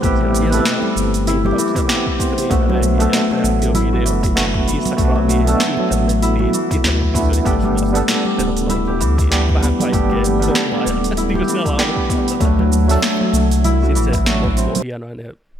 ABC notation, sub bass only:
X:1
M:4/4
L:1/8
Q:"Swing 16ths" 1/4=97
K:Bphr
V:1 name="Sub bass" clef=bass
A,,,2 z G,,,2 z3 | B,,,2 z A,,,2 F,,,2 z | B,,,2 z A,,,2 z D,,2 | G,,,2 z D,,,2 D,,2 z |
G,,,2 z D,,,2 z3 | D,,2 z C,,2 A,,,2 z |]